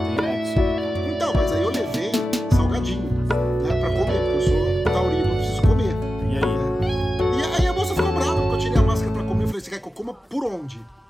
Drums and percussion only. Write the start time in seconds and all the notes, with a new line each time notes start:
0.19 cross-stick
0.56 kick, floor tom
0.95 floor tom
1.35 kick
1.53 floor tom
1.74 snare
1.94 snare
2.14 snare
2.33 snare
2.52 kick, floor tom
3.10 floor tom
3.31 cross-stick
3.69 floor tom
3.88 floor tom
4.08 floor tom
4.47 kick
4.67 floor tom
4.86 cross-stick
5.24 floor tom
5.63 kick, floor tom
6.22 floor tom
6.43 cross-stick
6.80 floor tom
7.00 floor tom
7.20 floor tom
7.59 kick
7.78 floor tom
7.99 cross-stick
8.37 floor tom
8.76 kick, floor tom
9.34 floor tom